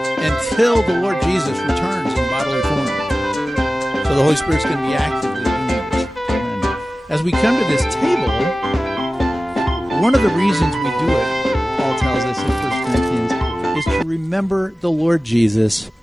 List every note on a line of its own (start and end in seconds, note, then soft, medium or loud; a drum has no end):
0.00 0.14 C3 medium
0.00 0.27 C5 loud
0.00 maracas medium
0.04 0.14 C5 medium
0.17 0.38 G2 medium
0.17 0.37 E4 medium
0.17 0.26 G5 medium
0.17 snare medium
0.28 0.45 C5 medium
0.28 0.38 E5 medium
0.28 kick medium
0.28 maracas medium
0.41 0.49 C5 medium
0.41 snare soft
0.46 0.58 B4 medium
0.51 0.71 D4 medium
0.51 0.61 G5 medium
0.51 snare medium
0.51 maracas medium
0.57 1.01 A4 medium
0.65 0.73 E5 medium
0.75 0.95 E4 medium
0.75 0.85 C5 medium
0.75 kick medium
0.75 maracas medium
0.88 1.19 C3 medium
0.88 0.96 G5 medium
0.88 snare medium
1.02 1.50 G4 medium
1.11 1.31 C4 medium
1.11 1.19 C5 medium
1.21 1.43 C3 loud
1.21 kick medium
1.21 snare medium
1.21 maracas medium
1.35 1.43 E5 medium
1.45 1.67 G2 medium
1.45 1.65 C4 medium
1.45 1.68 A4 medium
1.45 maracas medium
1.58 1.66 G5 medium
1.58 maracas soft
1.68 2.02 F2 medium
1.68 1.89 C4 medium
1.68 2.13 A4 loud
1.68 1.78 F5 medium
1.68 kick medium
1.68 snare medium
1.68 maracas medium
1.82 snare soft
1.91 maracas medium
2.05 2.27 C3 medium
2.05 2.25 E4 medium
2.05 snare medium
2.15 2.26 C5 medium
2.15 2.41 C5 loud
2.15 kick medium
2.15 maracas medium
2.29 2.37 C6 medium
2.29 snare soft
2.39 2.59 D4 medium
2.39 3.11 D5 loud
2.39 2.49 F5 medium
2.39 maracas medium
2.53 2.61 C5 medium
2.63 2.75 G2 loud
2.63 2.83 E4 medium
2.63 2.73 A5 medium
2.63 kick medium
2.63 snare soft
2.63 maracas medium
2.75 3.06 G2 medium
2.75 snare medium
2.86 2.97 B4 medium
2.86 maracas medium
2.98 3.18 D4 medium
2.98 3.07 A5 medium
3.10 3.32 G2 medium
3.10 3.33 C5 loud
3.10 3.20 G5 medium
3.10 kick medium
3.10 snare medium
3.10 maracas medium
3.24 3.31 B4 medium
3.33 3.56 D3 medium
3.33 3.53 D4 medium
3.33 3.44 B4 medium
3.33 maracas medium
3.46 3.55 G5 medium
3.46 snare soft
3.46 maracas soft
3.55 3.90 C3 medium
3.55 3.77 C4 medium
3.55 4.00 C5 loud
3.55 3.67 G5 medium
3.55 kick medium
3.55 snare medium
3.55 maracas medium
3.81 3.90 C5 medium
3.81 maracas medium
3.94 4.15 G2 medium
3.94 4.02 G5 medium
3.94 snare medium
4.04 4.53 G4 medium
4.04 4.14 E5 medium
4.04 kick medium
4.04 maracas medium
4.18 4.26 C5 medium
4.27 4.47 D4 medium
4.27 4.38 G5 medium
4.27 snare medium
4.27 maracas medium
4.41 4.48 E5 medium
4.51 4.71 E4 medium
4.51 4.77 A4 medium
4.51 4.61 C5 medium
4.51 kick medium
4.51 maracas medium
4.64 4.95 C3 medium
4.64 4.72 G5 medium
4.64 snare medium
4.75 5.22 G4 medium
4.87 5.07 C4 medium
4.87 4.95 C5 medium
4.98 5.20 C3 medium
4.98 kick medium
4.98 snare medium
4.98 maracas medium
5.11 5.19 E5 medium
5.21 5.43 G2 medium
5.21 5.41 C4 medium
5.21 5.33 G4 medium
5.21 maracas medium
5.35 5.43 G5 medium
5.35 maracas soft
5.45 5.55 F2 medium
5.45 5.53 A3 medium
5.45 5.53 C4 medium
5.45 5.53 F4 medium
5.45 5.89 A4 loud
5.45 5.54 C5 medium
5.45 5.54 F5 medium
5.45 5.54 A5 medium
5.45 kick medium
5.45 snare medium
5.45 maracas medium
5.68 5.78 F2 medium
5.68 5.77 A3 medium
5.68 5.77 C4 medium
5.68 5.77 F4 medium
5.68 5.77 C5 medium
5.68 5.77 F5 medium
5.68 5.77 A5 medium
5.68 kick medium
5.68 snare medium
5.68 maracas loud
5.91 6.02 F2 medium
5.91 6.01 A3 medium
5.91 6.00 C4 medium
5.91 6.00 F4 medium
5.91 6.02 A4 medium
5.91 6.00 C5 medium
5.91 6.00 F5 medium
5.91 6.00 A5 medium
5.91 kick medium
5.91 snare medium
5.91 maracas medium
6.16 7.06 B4 medium
6.28 6.37 F2 medium
6.28 6.35 A3 medium
6.28 6.35 C4 medium
6.28 6.35 F4 medium
6.28 6.35 C5 medium
6.28 6.35 F5 medium
6.28 6.35 A5 medium
6.28 kick medium
6.28 snare medium
6.28 maracas medium
6.62 6.72 G2 medium
6.62 6.71 B3 medium
6.62 6.71 D4 medium
6.62 6.71 G4 medium
6.62 6.71 B4 medium
6.62 6.71 D5 medium
6.62 6.71 G5 medium
6.62 kick medium
6.62 snare medium
6.62 maracas medium
7.11 7.21 B4 medium
7.32 7.66 C3 loud
7.32 7.52 C4 medium
7.32 7.42 C5 medium
7.32 7.84 C5 loud
7.32 kick medium
7.32 snare medium
7.32 crash medium
7.45 7.53 G5 medium
7.45 snare soft
7.57 7.66 C6 medium
7.69 7.94 G2 medium
7.69 7.77 C5 medium
7.69 snare medium
7.79 8.28 A4 loud
7.79 7.89 G5 medium
7.79 kick loud
7.93 8.02 C3 medium
8.03 8.24 C3 loud
8.03 8.23 E4 medium
8.03 snare medium
8.16 8.24 G5 medium
8.26 8.47 E4 medium
8.26 8.78 G4 loud
8.26 8.36 C6 medium
8.26 kick medium
8.26 snare soft
8.39 8.47 C5 medium
8.39 snare medium
8.63 8.93 G2 medium
8.63 8.83 C4 medium
8.63 8.71 C6 medium
8.74 9.11 E4 medium
8.74 kick medium
8.74 snare medium
8.86 8.94 G5 medium
8.97 9.18 C3 medium
8.97 9.17 C4 medium
8.97 9.06 C6 medium
9.13 10.01 F4 medium
9.20 9.53 F2 loud
9.20 9.40 C4 medium
9.20 9.30 A5 medium
9.20 kick medium
9.20 snare medium
9.34 snare soft
9.55 9.81 C3 medium
9.55 9.76 E4 medium
9.55 9.65 A5 medium
9.55 snare medium
9.67 9.77 C6 medium
9.67 kick medium
9.80 9.89 F2 medium
9.90 10.02 F2 loud
9.90 10.10 D4 medium
9.90 10.00 A5 medium
10.03 10.11 C6 medium
10.13 10.47 G2 loud
10.13 10.33 E4 medium
10.13 10.23 B4 medium
10.13 kick medium
10.13 snare soft
10.27 10.35 A5 medium
10.27 snare medium
10.38 10.47 B5 medium
10.48 10.80 D3 loud
10.48 10.69 D4 medium
10.48 10.58 B4 medium
10.48 snare soft
10.61 10.71 A5 medium
10.61 kick medium
10.61 snare medium
10.74 10.82 B5 medium
10.84 11.05 B2 medium
10.84 11.10 B4 medium
10.84 10.94 B4 medium
10.98 snare soft
11.07 11.40 C3 loud
11.07 11.27 C4 medium
11.07 11.55 C5 loud
11.07 11.18 C5 medium
11.07 kick medium
11.07 snare medium
11.21 11.29 G5 medium
11.21 snare soft
11.31 11.40 C6 medium
11.44 11.68 G2 medium
11.44 11.63 E4 medium
11.44 11.52 C5 medium
11.44 snare medium
11.54 12.02 A4 loud
11.54 kick medium
11.67 11.77 C3 medium
11.77 11.98 C3 loud
11.77 11.98 D4 medium
11.77 snare medium
11.90 11.98 C6 medium
12.01 12.21 C4 medium
12.01 12.48 G4 loud
12.01 12.11 C6 medium
12.01 kick medium
12.14 12.22 C5 medium
12.14 snare medium
12.37 12.68 G2 medium
12.37 12.56 C4 medium
12.37 12.45 C6 medium
12.48 12.82 G4 medium
12.48 kick medium
12.48 snare medium
12.60 12.68 G5 medium
12.71 12.92 C3 medium
12.71 12.90 C4 medium
12.71 12.80 C6 medium
12.84 13.74 A4 medium
12.84 snare soft
12.94 13.27 F2 loud
12.94 13.14 C4 loud
12.94 13.03 A5 medium
12.94 kick medium
12.94 snare medium
13.29 13.53 C3 medium
13.29 13.49 E4 medium
13.29 13.38 A5 medium
13.29 snare medium
13.41 13.50 C6 medium
13.41 kick medium
13.52 13.62 F2 medium
13.63 13.75 F2 loud
13.63 13.83 D4 medium
13.63 13.73 A5 medium
13.76 13.84 C6 medium
13.86 14.03 G2 loud
13.86 14.03 E4 medium
13.86 13.97 B4 medium
13.86 kick medium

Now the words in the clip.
until the Lord Jesus returns in bodily form. So the Holy Spirit's going to be actively doing this till then. As we come to this table, one of the reasons we do it, Paul tells us in 1 Corinthians, is to remember the Lord Jesus